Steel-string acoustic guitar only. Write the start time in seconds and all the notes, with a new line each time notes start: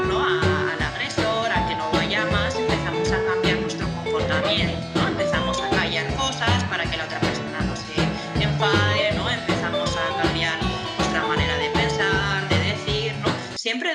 0.03 D3
0.41 D3 A3 D4 F#4
0.65 D4 F#4
0.79 A2
1.16 D3 A3 D4 F#4
1.41 D4 F#4
1.55 A2
1.92 E3 A3 C#4 E4
2.16 C#4 E4
2.29 E2
2.66 E3 A3 C#4 E4
2.91 C#4 E4
3.05 A2
3.43 E3 A3 C#4 E4
3.67 C#4 E4
3.81 E2
4.18 E3 A3 C#4 E4
4.44 C#4 E4
4.57 E2
4.95 E3 G#3 B3 E4
5.20 B3 E4
5.34 B2
5.72 C#3
6.09 D3
6.46 D3 A3 D4 F#4
6.71 D4 F#4
6.85 A2
7.21 D3 A3 D4 F#4
7.46 D4 F#4
7.61 A2
7.98 E3 A3 C#4 E4
8.35 D3
8.73 D3 A3 D4 F#4
8.97 D4 F#4
9.11 E2
9.48 E3 G#3 B3 E4
9.86 F#2
10.23 G#2
10.61 A2
10.99 E3 A3 C#4 E4
11.23 C#4 E4
11.37 E2
11.73 E3 A3 C#4 E4
11.98 C#4 E4
12.12 D3
12.49 D3 A3 D4 F#4
12.75 D4 F#4
12.88 C#3
13.25 B2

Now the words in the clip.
¿no? al agresor, a que no vaya más, empezamos a cambiar nuestro comportamiento, ¿no? Empezamos a callar cosas para que la otra persona no se enfade, ¿no? Empezamos a cambiar nuestra manera de pensar, de decir, ¿no? Siempre